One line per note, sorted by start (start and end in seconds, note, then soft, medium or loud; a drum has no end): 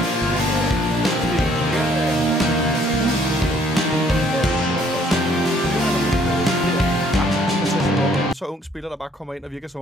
0.00 1.36 A#2 medium
0.00 0.34 A#2 medium
0.00 1.37 F3 loud
0.00 0.36 F3 medium
0.00 1.38 A#3 medium
0.00 0.36 A#3 medium
0.00 0.34 F4 medium
0.00 0.41 F5 loud
0.00 snare soft
0.00 open hi-hat medium
0.22 0.67 G1 medium
0.36 1.03 A#2 loud
0.36 1.03 F3 loud
0.36 1.04 A#3 loud
0.36 1.02 D4 medium
0.36 open hi-hat medium
0.40 1.09 D5 loud
0.71 1.02 A#1 medium
0.71 kick medium
0.71 open hi-hat medium
1.04 1.36 A#2 loud
1.04 1.37 F3 loud
1.04 1.37 A#3 loud
1.04 1.69 C4 medium
1.04 1.75 C5 medium
1.04 snare loud
1.04 open hi-hat medium
1.23 1.38 A#1 loud
1.39 2.29 D#2 loud
1.39 1.70 D#3 medium
1.39 1.71 A#3 loud
1.39 1.72 D#4 loud
1.39 kick loud
1.39 open hi-hat medium
1.71 2.40 D#3 medium
1.71 2.41 A#3 loud
1.71 2.37 A#3 medium
1.71 2.41 D#4 loud
1.71 2.38 A#4 medium
1.71 open hi-hat medium
2.07 open hi-hat medium
2.40 2.71 D#2 medium
2.40 2.72 D#3 loud
2.40 3.04 A#3 medium
2.40 2.73 A#3 medium
2.40 2.74 D#4 loud
2.40 3.06 A#4 medium
2.40 snare loud
2.40 open hi-hat medium
2.74 3.07 D#3 medium
2.74 3.08 A#3 medium
2.74 3.09 D#4 medium
2.74 open hi-hat medium
2.93 3.38 C2 medium
3.08 3.74 D#3 loud
3.08 3.74 A#3 loud
3.08 3.75 D#4 loud
3.08 open hi-hat medium
3.42 3.72 D#2 medium
3.42 kick medium
3.42 open hi-hat medium
3.75 4.08 D#3 loud
3.75 4.09 A#3 medium
3.75 4.09 D#4 loud
3.75 snare loud
3.75 open hi-hat medium
3.92 4.23 D#3 medium
4.09 4.41 D#3 medium
4.09 4.41 A#3 medium
4.09 5.07 C4 medium
4.09 4.42 D#4 loud
4.09 5.15 C5 loud
4.09 kick medium
4.09 open hi-hat medium
4.44 5.09 F2 medium
4.44 4.74 F2 loud
4.44 5.09 C3 loud
4.44 5.10 F3 loud
4.44 kick loud
4.44 crash medium
4.78 open hi-hat medium
5.10 5.43 F2 medium
5.10 5.42 F2 medium
5.10 5.43 C3 loud
5.10 5.44 F3 loud
5.10 5.75 G4 medium
5.10 5.76 G5 loud
5.10 snare loud
5.10 open hi-hat medium
5.44 5.76 F2 medium
5.44 5.76 C3 medium
5.44 5.77 F3 medium
5.44 snare soft
5.44 open hi-hat medium
5.64 6.09 D2 loud
5.77 6.45 F2 loud
5.77 6.45 C3 loud
5.77 6.47 F3 loud
5.77 6.43 F4 medium
5.77 open hi-hat medium
5.81 6.44 F5 loud
6.13 6.43 F2 medium
6.13 kick medium
6.13 open hi-hat medium
6.46 6.79 F2 loud
6.46 6.79 C3 loud
6.46 6.79 F3 loud
6.46 7.10 F4 medium
6.46 7.14 F5 loud
6.46 snare loud
6.46 open hi-hat medium
6.64 6.94 F3 medium
6.80 7.12 F2 medium
6.80 7.12 C3 medium
6.80 7.12 F3 loud
6.80 kick medium
6.80 open hi-hat medium
7.13 7.44 G2 loud
7.13 7.82 G2 medium
7.13 7.82 D3 loud
7.13 7.82 G3 loud
7.13 7.78 D4 medium
7.13 7.84 D5 medium
7.13 kick loud
7.13 snare medium
7.30 snare medium
7.48 snare medium
7.64 snare medium
7.80 8.14 G2 medium
7.80 8.15 D3 loud
7.80 8.16 G3 loud
7.80 8.13 A#3 medium
7.80 8.12 A#4 medium
7.80 high tom medium
7.85 8.13 G2 loud
7.97 high tom medium
8.12 8.33 G2 medium
8.12 8.33 C4 medium
8.12 8.33 C5 medium
8.12 high tom medium
8.17 8.33 D3 medium
8.17 8.33 G3 loud